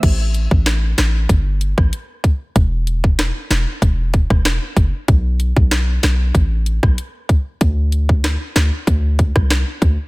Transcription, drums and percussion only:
0.03 kick loud
0.03 closed hi-hat medium
0.03 crash medium
0.34 closed hi-hat soft
0.51 kick medium
0.66 cross-stick medium
0.66 snare loud
0.66 closed hi-hat medium
0.98 cross-stick medium
0.98 snare loud
0.98 closed hi-hat medium
1.29 kick medium
1.29 closed hi-hat medium
1.61 closed hi-hat soft
1.78 kick loud
1.78 cross-stick medium
1.93 closed hi-hat medium
2.24 kick medium
2.24 closed hi-hat medium
2.56 kick loud
2.56 closed hi-hat medium
2.87 closed hi-hat soft
3.04 kick medium
3.19 cross-stick medium
3.19 snare loud
3.19 closed hi-hat medium
3.51 cross-stick medium
3.51 snare loud
3.51 closed hi-hat medium
3.82 kick medium
3.82 closed hi-hat medium
4.14 kick medium
4.14 closed hi-hat medium
4.30 kick loud
4.30 cross-stick medium
4.45 cross-stick loud
4.45 snare loud
4.45 closed hi-hat medium
4.77 kick medium
4.77 closed hi-hat medium
5.08 kick loud
5.08 closed hi-hat medium
5.40 closed hi-hat soft
5.57 kick medium
5.71 cross-stick medium
5.71 snare loud
5.71 closed hi-hat medium
6.03 cross-stick medium
6.03 snare loud
6.03 closed hi-hat medium
6.35 kick medium
6.35 closed hi-hat medium
6.66 closed hi-hat soft
6.83 kick loud
6.83 cross-stick medium
6.98 closed hi-hat medium
7.29 kick medium
7.29 closed hi-hat medium
7.61 kick loud
7.61 closed hi-hat medium
7.92 closed hi-hat soft
8.09 kick medium
8.24 cross-stick medium
8.24 snare loud
8.24 closed hi-hat medium
8.56 cross-stick medium
8.56 snare loud
8.56 closed hi-hat medium
8.87 kick medium
8.87 closed hi-hat medium
9.19 kick medium
9.19 closed hi-hat soft
9.36 kick loud
9.36 cross-stick medium
9.50 cross-stick medium
9.50 snare loud
9.50 closed hi-hat medium
9.82 kick medium
9.82 closed hi-hat medium

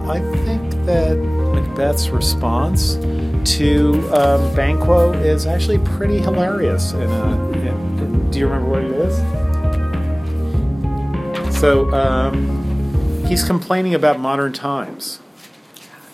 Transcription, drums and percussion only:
0.04 closed hi-hat medium
0.19 closed hi-hat soft
0.34 kick loud
0.34 snare loud
0.34 clap medium
0.34 closed hi-hat medium
0.64 open hi-hat medium
0.79 closed hi-hat medium
0.94 kick loud
0.94 closed hi-hat medium
1.24 closed hi-hat medium
1.39 closed hi-hat medium
1.54 kick loud
1.54 snare loud
1.54 closed hi-hat medium
1.84 closed hi-hat medium
1.99 closed hi-hat medium
2.14 kick loud
2.14 closed hi-hat medium
2.14 high tom medium
2.29 high tom medium
2.44 closed hi-hat medium
2.59 closed hi-hat soft
2.59 mid tom medium
2.74 kick loud
2.74 closed hi-hat medium
2.74 mid tom medium
3.04 floor tom loud
3.04 open hi-hat medium
3.19 closed hi-hat medium
3.19 floor tom medium
3.34 kick loud
3.34 closed hi-hat medium
3.34 crash loud
3.64 kick medium
3.64 closed hi-hat medium
3.79 closed hi-hat medium
3.94 snare loud
3.94 closed hi-hat medium
4.24 closed hi-hat medium
4.39 closed hi-hat medium
4.54 kick medium
4.54 closed hi-hat medium
4.84 kick loud
4.84 closed hi-hat medium
4.99 closed hi-hat soft
5.14 snare loud
5.14 clap medium
5.14 closed hi-hat medium
5.44 open hi-hat medium
5.59 closed hi-hat medium
5.74 kick loud
5.74 closed hi-hat medium
6.04 kick medium
6.04 closed hi-hat medium
6.19 closed hi-hat medium
6.34 snare loud
6.34 closed hi-hat medium
6.64 closed hi-hat medium
6.79 closed hi-hat medium
6.94 closed hi-hat medium
7.24 kick loud
7.24 closed hi-hat medium
7.39 closed hi-hat soft
7.54 snare loud
7.54 clap medium
7.54 closed hi-hat medium
7.84 open hi-hat medium
7.99 closed hi-hat medium
8.14 kick loud
8.14 closed hi-hat medium
8.44 kick medium
8.44 closed hi-hat medium
8.59 closed hi-hat medium
8.74 snare loud
8.74 closed hi-hat medium
9.04 closed hi-hat medium
9.19 closed hi-hat medium
9.34 kick medium
9.34 closed hi-hat medium
9.64 kick loud
9.64 closed hi-hat medium
9.79 closed hi-hat soft
9.94 snare loud
9.94 clap medium
9.94 closed hi-hat medium
10.24 open hi-hat medium
10.39 closed hi-hat medium
10.54 kick loud
10.54 closed hi-hat medium
10.84 kick medium
10.84 closed hi-hat medium
10.99 closed hi-hat medium
11.14 snare loud
11.14 closed hi-hat medium
11.44 closed hi-hat medium
11.59 closed hi-hat medium
11.74 kick medium
11.74 closed hi-hat medium
12.04 kick loud
12.04 closed hi-hat medium
12.19 closed hi-hat soft
12.34 snare loud
12.34 clap medium
12.34 closed hi-hat medium
12.64 open hi-hat medium
12.79 closed hi-hat medium
12.94 kick loud
12.94 closed hi-hat medium
13.24 kick medium
13.24 closed hi-hat medium
13.39 closed hi-hat medium

